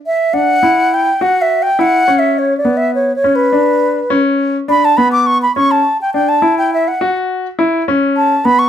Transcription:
<<
  \new Staff \with { instrumentName = "Flute" } { \time 5/4 \key e \dorian \tempo 4 = 103 e''8 fis''4 g''8 \tuplet 3/2 { fis''8 e''8 g''8 fis''4 e''8 cis''8 d''8 e''8 } | \tuplet 3/2 { cis''8 cis''8 b'8~ } b'4~ b'16 r8. b''16 a''16 b''16 d'''16 cis'''16 b''16 cis'''16 a''16~ | a''16 g''16 g''16 a''8 g''16 e''16 fis''8 r4. r16 a''8 b''16 cis'''16 | }
  \new Staff \with { instrumentName = "Grand piano" } { \time 5/4 \key e \dorian r8 d'8 e'4 fis'4 e'8 cis'4 b8~ | b8 cis'8 d'4 cis'4 d'8 b4 cis'8 | r8 d'8 e'4 fis'4 e'8 cis'4 b8 | }
>>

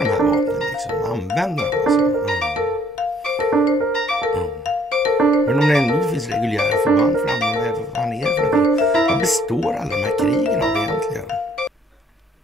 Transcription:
<<
  \new Staff \with { instrumentName = "Violin" } { \time 3/4 \key bes \lydian \tempo 4 = 108 r4 bes''16 r4. d'''16 | r4 bes''16 d'''16 r4 r16 d'''16 | r4 bes''16 d'''16 r4 r16 d'''16 | r4 bes''16 d'''16 r4 r16 d'''16 |
r4 bes''16 d'''16 r4 r16 d'''16 | r4 bes''16 d'''16 r4 r16 d'''16 | r4 bes''16 d'''16 r4 r16 d'''16 | }
  \new Staff \with { instrumentName = "Marimba" } { \time 3/4 \key bes \lydian bes'16 r16 c''16 r8 f''16 bes'16 r8 f''16 r16 c''16 | bes'16 r16 c''16 r8 f''16 bes'16 r8 f''16 r16 c''16 | bes'16 r16 c''16 r8 f''16 bes'16 r8 f''16 r16 c''16 | bes'16 r16 c''16 r8 f''16 bes'16 r8 f''16 r16 c''16 |
bes'16 r16 c''16 r8 f''16 bes'16 r8 f''16 r16 c''16 | bes'16 r16 c''16 e''16 r16 f''16 bes'16 r8 f''16 r16 c''16 | bes'16 r16 c''16 e''16 r16 f''16 bes'16 r8 f''16 r16 c''16 | }
  \new Staff \with { instrumentName = "Grand piano" } { \time 3/4 \key bes \lydian a'16 d'16 r16 bes'16 r8 a'16 r4 r16 | a'16 d'16 r16 bes'16 r8 a'16 r4 r16 | a'16 d'16 r16 bes'16 r8 a'16 r4 r16 | a'16 d'16 r16 bes'16 r8 a'16 r4 r16 |
a'16 d'16 r16 bes'16 r8 a'16 r4 r16 | a'16 d'16 r16 bes'16 e'16 r16 a'16 r4 r16 | a'16 d'16 r16 bes'16 e'16 r16 a'16 r4 r16 | }
>>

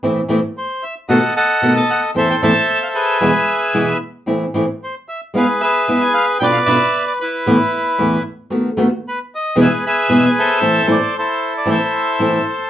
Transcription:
<<
  \new Staff \with { instrumentName = "Bandoneon" } { \time 4/4 \key a \minor \tempo 4 = 114 << { r4 c''8 e''8 fis''8 fis''8. a''16 fis''8 | e''16 g''16 a''8. f''16 e''2 r8 | r4 c''8 e''8 f''8 e''8. gis''16 f''8 | g''16 f''16 e''8. d''16 b'2 r8 |
r4 b'8 dis''8 e''8 e''8. gis''16 e''8~ | e''8 d''8 c''8. d''16 e''4. r8 | } \\ { r2 <a' dis''>8 <a' dis''>4. | <a' c''>8 <c'' e''>4 <gis' b'>2 r8 | r2 <gis' b'>8 <gis' b'>4. | <b' d''>8 b'4 e'2 r8 |
r2 <gis' b'>8 <gis' b'>4 <a' c''>8~ | <a' c''>4 <e' a'>4 <a' c''>2 | } >> }
  \new Staff \with { instrumentName = "Nylon-string guitar" } { \time 4/4 \key a \minor <a, e a c' e'>8 <a, e a c' e'>8 r4 <b, dis a b fis'>8 r8 <b, dis a b fis'>8 r8 | <e, a, e a c' e'>8 <e, a, e a c' e'>8 r4 <e, b, e gis b e'>8 r8 <e, b, e gis b e'>8 r8 | <a, e a c' e'>8 <a, e a c' e'>8 r4 <gis b e'>8 r8 <gis b e'>8 r8 | <b, d b d' f'>8 <b, d b d' f'>8 r4 <e, a, e a b e'>8 r8 <e, a, e a b e'>8 r8 |
<dis a b fis'>8 <dis a b fis'>8 r4 <e, b, e gis b e'>8 r8 <e, b, e gis b e'>8 r8 | <a, e a c' e'>8 <a, e a c' e'>8 r4 <a, e a c' e'>8 r8 <a, e a c' e'>8 r8 | }
>>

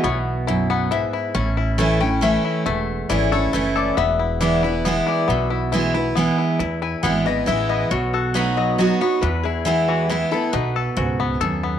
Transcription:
<<
  \new Staff \with { instrumentName = "Resonator guitar played with a steel bar" } { \time 3/4 \key e \major \tempo 4 = 137 cis''8 r4 fis''8 e''4 | r4. g''8 e''4 | r4 d''8 cis''4 d''8 | e''4 d''8 b'4 d''8 |
e''4 r2 | r8 gis''8 fis''8 dis''8 e''8 dis''8 | cis''8 fis'8 b'8 dis''8 dis''8 cis''8 | b'8 gis'8 e'8 fis'8 gis'8 a'8 |
b'2. | }
  \new Staff \with { instrumentName = "Five-string banjo" } { \time 3/4 \key e \major <b e'>4 e'8 b8 e'8 e'8 | cis'8 e'8 a8 cis'8 a8 e'8 | a4 e'8 a'8 a8 a'8 | b8 e'8 e'8 e'8 b8 e'8 |
b8 e'8 e'8 e'8 b8 e'8 | e'8 e'8 b8 e8 e'8 b8 | fis'8 a'8 b8 fis8 fis'8 b8 | e8 e'8 e'8 e8 e'8 e'8 |
dis'8 a'8 fis'8 b8 a'8 b8 | }
  \new Staff \with { instrumentName = "Steel-string acoustic guitar" } { \time 3/4 \key e \major << { r2. | r4 <e a cis' e'>8 <cis' e'>8 <e a cis' e'>4 | r4 <e a cis' e'>8 <cis' e'>8 <e a cis' e'>4 | r4 <e gis b e'>8 <b e'>8 <e gis b e'>4 |
r4 <e gis b e'>8 <b e'>8 <e gis b e'>4 | r4 <e gis b e'>8 <b e'>8 <e gis b e'>4 | r4 <fis b dis' fis'>4 <fis b dis' fis'>8 <dis' fis'>8 | r4 <e gis b e'>4 <e gis b e'>8 <b e'>8 |
r2. | } \\ { b,4 fis,4 gis,4 | a,2 r4 | e,2 r4 | e,2 r4 |
b,2 r4 | e,2 r4 | b,2 r4 | e,2 r4 |
b,4 gis,4 fis,4 | } >> }
  \new Staff \with { instrumentName = "Upright bass" } { \clef bass \time 3/4 \key e \major b,,2. | a,,2. | e,,4 gis,,4 fis,,4 | e,,2. |
b,,2. | e,4 gis,,4 a,,4 | b,,2. | e,2. |
b,,4 cis,4 dis,4 | }
>>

